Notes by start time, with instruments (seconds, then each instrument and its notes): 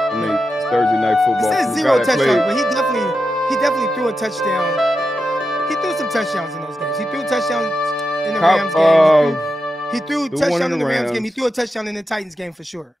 Already playing: hurdy-gurdy D3
0.08 shawm D5
0.27 shawm E5
0.47 shawm D5
0.68 shawm F#5
1.51 shawm D5
1.93 hurdy-gurdy D3, hammered dulcimer C5, shawm C5
2.13 shawm D5, hammered dulcimer D5
2.33 hammered dulcimer E5, shawm E5
2.53 shawm D5
2.73 shawm C5, hammered dulcimer C5
2.94 shawm B4, hammered dulcimer B4
3.14 shawm C5, hammered dulcimer C5
4.37 shawm C5, hammered dulcimer C5
4.58 shawm D5, hammered dulcimer D5
4.77 shawm E5, hammered dulcimer E5
4.96 shawm D5, hammered dulcimer D5
5.14 shawm C5 D5
5.19 hammered dulcimer C5, shawm C5
5.39 shawm D5, hammered dulcimer D5
5.58 shawm D5, hammered dulcimer D5
6.81 hurdy-gurdy D3, shawm D5, hammered dulcimer D5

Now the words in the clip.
I mean, Yeah. it's Thursday night football. It says zero touchdowns, played- but he definitely he definitely threw a touchdown. He threw some touchdowns in those games. He threw touchdowns in the Cow- Rams game. He threw, uh, he threw touchdown in the the Rams game. He threw a touchdown in the Titans game for sure.